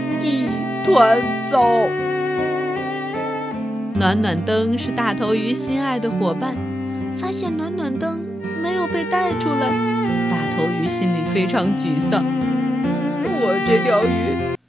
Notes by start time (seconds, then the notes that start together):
Already playing: C3 D#4
0.11 A3 D#4
0.47 A3 G4
0.84 A3 D#4
1.23 A3
1.59 D3 F#4
1.98 C4
2.37 C4 D#4
2.76 C4 G4
3.14 C4 D#4 A4
3.52 A3 C4
3.93 G2 A#3
4.37 A#3
4.80 C3 D#4
5.26 G3
5.62 D4
5.67 D3
6.10 F#3
6.51 G2 C4
7.00 G3
7.44 G3 A#3
7.95 G3
8.43 G3 A#3 A#4
8.90 G3
9.29 A#2 A4
9.69 A#3
10.06 F3 G4
10.47 D4
10.85 F4
11.26 F3
11.64 D3 C4
12.02 F3
12.41 A#3
12.84 F3 D4
13.26 A#3 G4
13.66 F3
14.02 F2 F4
14.39 C3